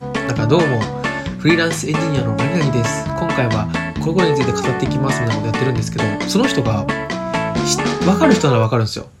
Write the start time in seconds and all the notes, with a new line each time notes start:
Already playing: C#2 B3
0.15 A3 C#4 E4 A4, closed hi-hat, tambourine
0.22 C#4
0.36 D2 D4, kick
0.52 E4
0.59 A3 D4 F4 A4, closed hi-hat, tambourine
0.68 D4
0.81 C#2 B3, cross-stick
1.04 A3 C#4 D4 F4 A4, closed hi-hat, tambourine
1.26 B1, kick
1.49 A1 A3 D4 F4 A4, closed hi-hat, tambourine
1.71 G#1, cross-stick
1.94 A3 C#4 D4 F4 A4, closed hi-hat, tambourine
2.16 A1, kick
2.39 A3 C#4 E4 A4, closed hi-hat, tambourine
2.61 D2 E4, cross-stick
2.84 A3 C#4 E4 A4, closed hi-hat, tambourine
3.06 C#2 E4, kick
3.29 A3 C#4 E4 A4, closed hi-hat, tambourine
3.51 E2, cross-stick
3.74 A3 C#4 E4 A4, closed hi-hat, tambourine
3.96 D2, kick
4.19 A3 D4 F#4 A4, closed hi-hat, tambourine
4.41 F#2 G#4, cross-stick
4.64 A3 D4 F#4 A4, closed hi-hat, tambourine
4.86 D2 D4, kick
5.09 A3 D4 E4 F#4 A4, closed hi-hat, tambourine
5.30 G#1 D4, cross-stick
5.54 A3 D4 F#4 A4, closed hi-hat, tambourine
5.76 A1, kick
5.98 A3 C#4 D4 E4 A4, closed hi-hat, tambourine
6.21 B1, cross-stick
6.44 A3 C#4 E4 A4, closed hi-hat, tambourine
6.65 C#2, kick
6.89 A3 C#4 E4 A4, closed hi-hat, tambourine
7.10 B1 E4, cross-stick
7.34 A1 A3 C#4 E4 A4, closed hi-hat, tambourine
7.55 D2 F4, kick, snare
7.78 A3 D4 F4 G#4 A4, tambourine
7.85 snare
8.00 F2, snare
8.23 A3 D4 F4 A4, tambourine
8.30 snare
8.39 A#4
8.45 B4